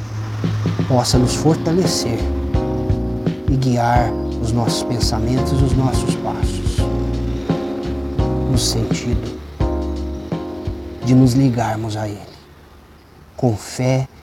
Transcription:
0.44 snare
0.66 snare
0.79 snare
1.13 A#1 G#3 C4 C#4 F4, kick, closed hi-hat
1.35 closed hi-hat
1.49 closed hi-hat
1.84 G#3 C4 C#4 F4, snare, closed hi-hat
2.18 C#2, closed hi-hat
2.54 C2 A#3 C4 D#4 F#4, kick, closed hi-hat
2.89 A#1, kick, closed hi-hat
3.26 snare, closed hi-hat
3.48 kick
3.61 open hi-hat
3.95 C#2 G#3 C4 D#4 F4, kick, closed hi-hat
4.32 closed hi-hat
4.66 G#3 C4 D#4 F4, snare, closed hi-hat
5.01 C#2, kick, snare, closed hi-hat
5.37 D#2 F#3 A#3 C#4 F4, closed hi-hat
5.59 kick
5.72 A#1, kick, closed hi-hat
5.93 F#3 A#3 C#4 F4, kick
6.09 snare, closed hi-hat
6.43 F#1, kick, closed hi-hat
6.66 kick
6.78 A#1 G#3 C4 C#4 F4, kick, closed hi-hat
7.14 closed hi-hat
7.48 G#3 C4 C#4 F4, snare, closed hi-hat
7.83 C#2, snare, closed hi-hat
8.19 C2 A#3 C4 D#4 F#4, kick, closed hi-hat
8.54 A#1, kick, closed hi-hat
8.91 snare, closed hi-hat
9.13 kick
9.26 closed hi-hat
9.60 C#2 G#3 C4 D#4 F4, kick, closed hi-hat
9.82 closed hi-hat
9.96 closed hi-hat
10.31 G#3 C4 D#4 F4, snare, closed hi-hat
10.65 C#2, kick, closed hi-hat
11.01 D#2 F#3 A#3 C#4 F4, closed hi-hat
11.24 kick
11.36 A#1, kick, closed hi-hat
11.57 F#3 A#3 C#4 F4, kick
11.73 snare, closed hi-hat
12.07 F#1, kick, open hi-hat
12.31 kick

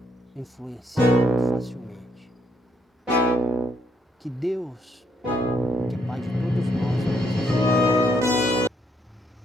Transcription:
0.96 B1 B2 D#3 B3 F#4
3.07 B1 E3 B3 G4
5.24 B1 B2 E3 B3 G#4
5.33 B2
5.41 B2
5.48 B2
5.56 B2
5.64 B2
5.71 B2
5.79 B2
5.87 B2
5.95 B2
6.03 B2
6.11 B2
6.18 B2
6.26 B2
6.34 B2
6.42 B2
6.50 B2
6.58 B2
6.66 B2
6.74 B2
6.82 B2
6.90 B2
6.98 B2
7.06 B2
7.14 B2
7.21 B2
7.29 B2
7.37 B2
7.48 B1 B2 F#3 B3 D#4 D#5, tam-tam
8.21 F#3 B3 B4

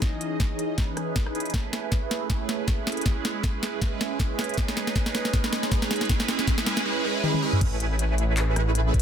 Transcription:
0.02 E3 C#4 D#4 G#4 D#5, kick, snare, closed hi-hat
0.21 closed hi-hat
0.40 kick, snare, closed hi-hat
0.59 closed hi-hat
0.78 E3 B4, kick, snare, closed hi-hat
0.97 cross-stick, closed hi-hat
1.16 kick, snare, closed hi-hat
1.26 cross-stick
1.35 E3 C#4 D#4 G#4 B4, closed hi-hat
1.40 closed hi-hat
1.46 closed hi-hat
1.50 A3, kick, closed hi-hat
1.54 snare, closed hi-hat
1.73 snare, closed hi-hat
1.92 kick, snare, closed hi-hat
2.11 snare, closed hi-hat
2.30 A3 C#4 E4 G#4 B4, kick, snare, closed hi-hat
2.49 snare, closed hi-hat
2.68 kick, snare, closed hi-hat
2.87 snare, closed hi-hat
2.92 closed hi-hat
2.97 closed hi-hat
3.01 closed hi-hat
3.06 G#3 C#4 E4 G#4 B4, kick, snare, closed hi-hat
3.25 snare, closed hi-hat
3.44 kick, snare, closed hi-hat
3.63 snare, closed hi-hat
3.82 kick, snare, closed hi-hat
4.01 snare, closed hi-hat
4.20 kick, snare, closed hi-hat
4.39 snare, closed hi-hat
4.44 closed hi-hat
4.49 closed hi-hat
4.54 G#3 C#4 D#4 G#4 B4, kick, closed hi-hat
4.58 snare, closed hi-hat
4.68 snare
4.77 snare, closed hi-hat
4.87 snare
4.95 G#3 C#4 D#4 G#4 B4, kick, snare, closed hi-hat
5.06 snare
5.15 snare, closed hi-hat
5.25 snare
5.33 G#3 C#4 D#4 G#4 B4, kick, snare, closed hi-hat
5.44 snare
5.53 snare, closed hi-hat
5.63 snare
5.71 G#3 C#4 D#4 G#4 B4, kick, snare, closed hi-hat
5.82 snare
5.91 snare, closed hi-hat
5.96 closed hi-hat
6.01 snare, closed hi-hat
6.05 closed hi-hat
6.09 G#3 E4 B4, kick, snare, closed hi-hat
6.20 snare
6.28 G#3 C#4 E4 G#4 B4, snare, closed hi-hat
6.39 snare
6.47 G#3 C#4 E4 G#4 B4, kick, snare, closed hi-hat
6.58 snare
6.66 G#3 C#4 E4 G#4 B4, snare, closed hi-hat
6.77 snare
6.85 G#3 C#4 E4 G#4 B4
7.04 G#3 C#4 E4 G#4 B4
7.23 G#3 C#4 E4 G#4 B4, high tom
7.34 high tom
7.42 G#3 C#4 E4 G#4 B4
7.53 mid tom
7.61 A1 A3 C#4 E4 G#4 B4, kick, closed hi-hat, crash
7.80 closed hi-hat
7.99 closed hi-hat
8.18 closed hi-hat
8.37 clap, closed hi-hat
8.56 A1 A3 C#4 E4 G#4 B4, cross-stick, closed hi-hat
8.75 closed hi-hat
8.94 kick, closed hi-hat

